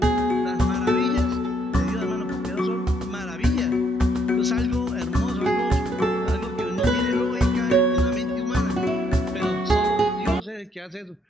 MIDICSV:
0, 0, Header, 1, 4, 480
1, 0, Start_track
1, 0, Key_signature, 3, "minor"
1, 0, Tempo, 568720
1, 25, Time_signature, 6, 3, 24, 8
1, 8779, End_track
2, 0, Start_track
2, 0, Title_t, "Nylon-string guitar"
2, 0, Program_c, 0, 24
2, 16, Note_on_c, 0, 68, 89
2, 733, Note_off_c, 0, 68, 0
2, 737, Note_on_c, 0, 69, 77
2, 1246, Note_off_c, 0, 69, 0
2, 4607, Note_on_c, 0, 68, 70
2, 4992, Note_off_c, 0, 68, 0
2, 4995, Note_on_c, 0, 71, 52
2, 5059, Note_off_c, 0, 71, 0
2, 5081, Note_on_c, 0, 69, 72
2, 5548, Note_off_c, 0, 69, 0
2, 5558, Note_on_c, 0, 69, 71
2, 5719, Note_off_c, 0, 69, 0
2, 5722, Note_on_c, 0, 73, 66
2, 5783, Note_off_c, 0, 73, 0
2, 5798, Note_on_c, 0, 71, 90
2, 6506, Note_off_c, 0, 71, 0
2, 6510, Note_on_c, 0, 73, 86
2, 7014, Note_off_c, 0, 73, 0
2, 7396, Note_on_c, 0, 66, 58
2, 7461, Note_off_c, 0, 66, 0
2, 7485, Note_on_c, 0, 64, 65
2, 7957, Note_on_c, 0, 66, 85
2, 7970, Note_off_c, 0, 64, 0
2, 8184, Note_off_c, 0, 66, 0
2, 8187, Note_on_c, 0, 68, 86
2, 8421, Note_off_c, 0, 68, 0
2, 8431, Note_on_c, 0, 68, 83
2, 8495, Note_off_c, 0, 68, 0
2, 8672, Note_on_c, 0, 66, 78
2, 8779, Note_off_c, 0, 66, 0
2, 8779, End_track
3, 0, Start_track
3, 0, Title_t, "Kalimba"
3, 0, Program_c, 1, 108
3, 17, Note_on_c, 1, 59, 78
3, 255, Note_on_c, 1, 66, 65
3, 261, Note_off_c, 1, 59, 0
3, 500, Note_off_c, 1, 66, 0
3, 504, Note_on_c, 1, 59, 67
3, 515, Note_on_c, 1, 54, 76
3, 736, Note_on_c, 1, 66, 72
3, 744, Note_off_c, 1, 59, 0
3, 749, Note_off_c, 1, 54, 0
3, 753, Note_on_c, 1, 59, 77
3, 1219, Note_off_c, 1, 66, 0
3, 1298, Note_off_c, 1, 59, 0
3, 1465, Note_on_c, 1, 61, 81
3, 1473, Note_on_c, 1, 54, 86
3, 1700, Note_on_c, 1, 66, 60
3, 1704, Note_off_c, 1, 61, 0
3, 1835, Note_off_c, 1, 54, 0
3, 1934, Note_on_c, 1, 61, 66
3, 1941, Note_off_c, 1, 66, 0
3, 2173, Note_on_c, 1, 66, 68
3, 2178, Note_off_c, 1, 61, 0
3, 2186, Note_on_c, 1, 54, 75
3, 2658, Note_off_c, 1, 66, 0
3, 2734, Note_off_c, 1, 54, 0
3, 2900, Note_on_c, 1, 59, 84
3, 3140, Note_on_c, 1, 66, 62
3, 3267, Note_off_c, 1, 59, 0
3, 3376, Note_on_c, 1, 59, 63
3, 3380, Note_on_c, 1, 54, 70
3, 3381, Note_off_c, 1, 66, 0
3, 3605, Note_off_c, 1, 59, 0
3, 3615, Note_on_c, 1, 59, 72
3, 3621, Note_off_c, 1, 54, 0
3, 3622, Note_on_c, 1, 66, 67
3, 4102, Note_off_c, 1, 66, 0
3, 4167, Note_off_c, 1, 59, 0
3, 4330, Note_on_c, 1, 61, 74
3, 4343, Note_on_c, 1, 54, 79
3, 4570, Note_on_c, 1, 66, 65
3, 4577, Note_off_c, 1, 61, 0
3, 4710, Note_off_c, 1, 54, 0
3, 4813, Note_on_c, 1, 61, 62
3, 4816, Note_off_c, 1, 66, 0
3, 5053, Note_on_c, 1, 66, 68
3, 5058, Note_off_c, 1, 61, 0
3, 5063, Note_on_c, 1, 54, 68
3, 5538, Note_off_c, 1, 66, 0
3, 5613, Note_off_c, 1, 54, 0
3, 5768, Note_on_c, 1, 59, 81
3, 6015, Note_on_c, 1, 66, 62
3, 6016, Note_off_c, 1, 59, 0
3, 6257, Note_on_c, 1, 59, 69
3, 6260, Note_off_c, 1, 66, 0
3, 6267, Note_on_c, 1, 54, 77
3, 6499, Note_on_c, 1, 66, 68
3, 6501, Note_off_c, 1, 59, 0
3, 6506, Note_off_c, 1, 54, 0
3, 6509, Note_on_c, 1, 59, 79
3, 6982, Note_off_c, 1, 66, 0
3, 7057, Note_off_c, 1, 59, 0
3, 7213, Note_on_c, 1, 61, 74
3, 7231, Note_on_c, 1, 54, 87
3, 7452, Note_on_c, 1, 66, 64
3, 7459, Note_off_c, 1, 61, 0
3, 7595, Note_off_c, 1, 54, 0
3, 7693, Note_on_c, 1, 61, 65
3, 7699, Note_off_c, 1, 66, 0
3, 7935, Note_on_c, 1, 66, 65
3, 7940, Note_off_c, 1, 61, 0
3, 7950, Note_on_c, 1, 54, 76
3, 8420, Note_off_c, 1, 66, 0
3, 8498, Note_off_c, 1, 54, 0
3, 8655, Note_on_c, 1, 61, 77
3, 8663, Note_on_c, 1, 54, 87
3, 8779, Note_off_c, 1, 54, 0
3, 8779, Note_off_c, 1, 61, 0
3, 8779, End_track
4, 0, Start_track
4, 0, Title_t, "Cajon"
4, 25, Note_on_c, 9, 36, 45
4, 110, Note_off_c, 9, 36, 0
4, 149, Note_on_c, 9, 38, 37
4, 234, Note_off_c, 9, 38, 0
4, 266, Note_on_c, 9, 38, 15
4, 350, Note_off_c, 9, 38, 0
4, 395, Note_on_c, 9, 38, 13
4, 479, Note_off_c, 9, 38, 0
4, 504, Note_on_c, 9, 36, 50
4, 588, Note_off_c, 9, 36, 0
4, 626, Note_on_c, 9, 38, 37
4, 711, Note_off_c, 9, 38, 0
4, 757, Note_on_c, 9, 38, 14
4, 841, Note_off_c, 9, 38, 0
4, 990, Note_on_c, 9, 36, 49
4, 990, Note_on_c, 9, 38, 15
4, 1075, Note_off_c, 9, 36, 0
4, 1075, Note_off_c, 9, 38, 0
4, 1115, Note_on_c, 9, 38, 36
4, 1199, Note_off_c, 9, 38, 0
4, 1361, Note_on_c, 9, 38, 14
4, 1446, Note_off_c, 9, 38, 0
4, 1472, Note_on_c, 9, 36, 43
4, 1557, Note_off_c, 9, 36, 0
4, 1586, Note_on_c, 9, 38, 36
4, 1671, Note_off_c, 9, 38, 0
4, 1706, Note_on_c, 9, 38, 14
4, 1791, Note_off_c, 9, 38, 0
4, 1832, Note_on_c, 9, 38, 13
4, 1916, Note_off_c, 9, 38, 0
4, 2065, Note_on_c, 9, 38, 40
4, 2149, Note_off_c, 9, 38, 0
4, 2187, Note_on_c, 9, 38, 16
4, 2272, Note_off_c, 9, 38, 0
4, 2423, Note_on_c, 9, 36, 49
4, 2423, Note_on_c, 9, 38, 16
4, 2507, Note_off_c, 9, 36, 0
4, 2507, Note_off_c, 9, 38, 0
4, 2541, Note_on_c, 9, 38, 37
4, 2625, Note_off_c, 9, 38, 0
4, 2780, Note_on_c, 9, 38, 17
4, 2864, Note_off_c, 9, 38, 0
4, 2903, Note_on_c, 9, 36, 48
4, 2987, Note_off_c, 9, 36, 0
4, 3020, Note_on_c, 9, 38, 38
4, 3104, Note_off_c, 9, 38, 0
4, 3142, Note_on_c, 9, 38, 16
4, 3226, Note_off_c, 9, 38, 0
4, 3254, Note_on_c, 9, 38, 16
4, 3339, Note_off_c, 9, 38, 0
4, 3382, Note_on_c, 9, 36, 54
4, 3382, Note_on_c, 9, 38, 18
4, 3466, Note_off_c, 9, 36, 0
4, 3466, Note_off_c, 9, 38, 0
4, 3508, Note_on_c, 9, 38, 39
4, 3592, Note_off_c, 9, 38, 0
4, 3864, Note_on_c, 9, 36, 28
4, 3948, Note_off_c, 9, 36, 0
4, 3988, Note_on_c, 9, 36, 32
4, 4072, Note_off_c, 9, 36, 0
4, 4111, Note_on_c, 9, 38, 37
4, 4196, Note_off_c, 9, 38, 0
4, 4232, Note_on_c, 9, 38, 43
4, 4317, Note_off_c, 9, 38, 0
4, 4347, Note_on_c, 9, 36, 43
4, 4431, Note_off_c, 9, 36, 0
4, 4460, Note_on_c, 9, 38, 38
4, 4544, Note_off_c, 9, 38, 0
4, 4583, Note_on_c, 9, 38, 15
4, 4667, Note_off_c, 9, 38, 0
4, 4705, Note_on_c, 9, 38, 15
4, 4789, Note_off_c, 9, 38, 0
4, 4823, Note_on_c, 9, 36, 52
4, 4908, Note_off_c, 9, 36, 0
4, 4943, Note_on_c, 9, 38, 36
4, 5027, Note_off_c, 9, 38, 0
4, 5067, Note_on_c, 9, 38, 15
4, 5152, Note_off_c, 9, 38, 0
4, 5301, Note_on_c, 9, 36, 50
4, 5301, Note_on_c, 9, 38, 15
4, 5385, Note_off_c, 9, 36, 0
4, 5385, Note_off_c, 9, 38, 0
4, 5422, Note_on_c, 9, 38, 36
4, 5507, Note_off_c, 9, 38, 0
4, 5660, Note_on_c, 9, 38, 16
4, 5744, Note_off_c, 9, 38, 0
4, 5772, Note_on_c, 9, 36, 44
4, 5857, Note_off_c, 9, 36, 0
4, 5896, Note_on_c, 9, 38, 37
4, 5981, Note_off_c, 9, 38, 0
4, 6015, Note_on_c, 9, 38, 15
4, 6100, Note_off_c, 9, 38, 0
4, 6142, Note_on_c, 9, 38, 15
4, 6227, Note_off_c, 9, 38, 0
4, 6253, Note_on_c, 9, 36, 55
4, 6337, Note_off_c, 9, 36, 0
4, 6372, Note_on_c, 9, 38, 36
4, 6457, Note_off_c, 9, 38, 0
4, 6496, Note_on_c, 9, 38, 14
4, 6581, Note_off_c, 9, 38, 0
4, 6735, Note_on_c, 9, 36, 50
4, 6735, Note_on_c, 9, 38, 16
4, 6820, Note_off_c, 9, 36, 0
4, 6820, Note_off_c, 9, 38, 0
4, 6856, Note_on_c, 9, 38, 37
4, 6940, Note_off_c, 9, 38, 0
4, 7095, Note_on_c, 9, 38, 15
4, 7180, Note_off_c, 9, 38, 0
4, 7214, Note_on_c, 9, 36, 44
4, 7298, Note_off_c, 9, 36, 0
4, 7342, Note_on_c, 9, 38, 40
4, 7426, Note_off_c, 9, 38, 0
4, 7463, Note_on_c, 9, 38, 16
4, 7548, Note_off_c, 9, 38, 0
4, 7592, Note_on_c, 9, 38, 15
4, 7676, Note_off_c, 9, 38, 0
4, 7704, Note_on_c, 9, 36, 51
4, 7789, Note_off_c, 9, 36, 0
4, 7826, Note_on_c, 9, 38, 38
4, 7910, Note_off_c, 9, 38, 0
4, 7949, Note_on_c, 9, 38, 15
4, 8034, Note_off_c, 9, 38, 0
4, 8185, Note_on_c, 9, 36, 47
4, 8185, Note_on_c, 9, 38, 15
4, 8269, Note_off_c, 9, 36, 0
4, 8269, Note_off_c, 9, 38, 0
4, 8306, Note_on_c, 9, 38, 36
4, 8390, Note_off_c, 9, 38, 0
4, 8557, Note_on_c, 9, 38, 16
4, 8641, Note_off_c, 9, 38, 0
4, 8672, Note_on_c, 9, 36, 41
4, 8672, Note_on_c, 9, 38, 14
4, 8756, Note_off_c, 9, 36, 0
4, 8756, Note_off_c, 9, 38, 0
4, 8779, End_track
0, 0, End_of_file